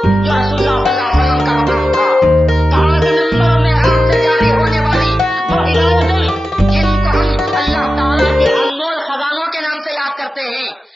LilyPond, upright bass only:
\new Staff \with { instrumentName = "Upright bass" } { \clef bass \time 4/4 \tempo 4 = 110 g,,2 d,2 | ees,2 bes,,2 | a,,2 e,2 | g,,2 d,2 | }